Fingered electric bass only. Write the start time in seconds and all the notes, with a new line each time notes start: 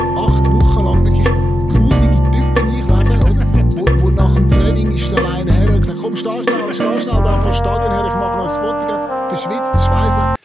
Already playing: F1
0.28 C2
0.93 F1
1.75 A#1
1.91 C2
2.89 G1
3.54 A#1
3.86 C2
4.19 C2
5.50 G1
7.13 F1
9.74 F1